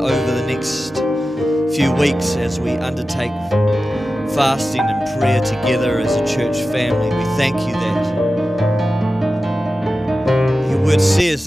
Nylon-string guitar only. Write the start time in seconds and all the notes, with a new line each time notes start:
Already playing: G4
0.08 D#3
0.52 C4
0.95 G4
1.37 A#3
1.80 F2 F3 A#3 D#4 G4
2.24 A#3
2.67 D#4
3.08 F3
3.51 G#2
3.73 D#3
3.94 C4
4.16 D#4
4.37 D#3
4.58 D#4
5.00 D#4
5.21 G#2
5.42 D#3
5.63 C4
5.83 D#4
6.04 D#3
6.27 D#4
6.70 D#4
6.90 A2
7.10 F3
7.54 D#4
7.73 F3
7.95 D#4
8.37 D#4
8.58 A2
8.79 F3
9.01 A3
9.21 D#4
9.43 F3
9.65 D#4
9.86 A4
10.08 D#4
10.27 C3
10.47 D#3
10.69 A#3
10.89 D4
11.10 D#3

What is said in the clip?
over the next few weeks as we undertake fasting and prayer together as a church family, we thank you that your word says